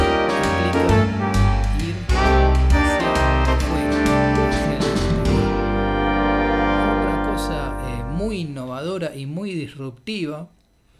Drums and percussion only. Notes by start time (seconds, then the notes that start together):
0.28 snare
0.43 kick, hi-hat pedal, ride
0.73 ride
0.89 kick, ride
1.34 kick, hi-hat pedal, ride
1.63 ride
1.79 kick, ride
2.09 kick, crash
2.25 hi-hat pedal
2.55 ride
2.70 kick, ride
3.00 ride
3.15 kick, hi-hat pedal, ride
3.45 ride
3.60 kick, ride
3.91 snare
4.06 kick, hi-hat pedal, ride
4.35 ride
4.51 snare
4.65 mid tom
4.80 snare
4.95 snare, hi-hat pedal
5.10 mid tom
5.25 kick, crash